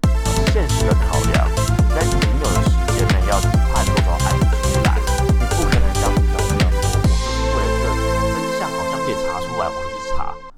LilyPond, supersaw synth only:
\new Staff \with { instrumentName = "Supersaw synth" } { \time 4/4 \key a \minor \tempo 4 = 137 <c'' e''>16 a'16 a'16 a'16 <c'' e''>16 a'16 a'16 a'16 <c'' e''>16 a'16 a'16 a'16 <e'' g''>16 a'16 <c'' e''>16 f'16 | f'16 <f' d''>16 f'16 f'16 <a' c''>16 f'16 f'16 <c'' e''>16 f'16 f'16 <f' d''>16 f'16 f'16 <f' d''>16 f'16 f'16 | <e'' g''>16 c''16 c''16 c''16 <e'' g''>16 c''16 c''16 c''16 <e'' g''>16 c''16 c''16 c''16 <g'' b''>16 c''16 <b' g''>16 g'16 | g'16 <d'' f''>16 g'16 g'16 <b' d''>16 g'16 g'16 <g' b'>16 g'16 g'16 <g' b'>16 g'16 g'16 <g' b'>16 g'16 g'16 |
c''1~ | c''1 | }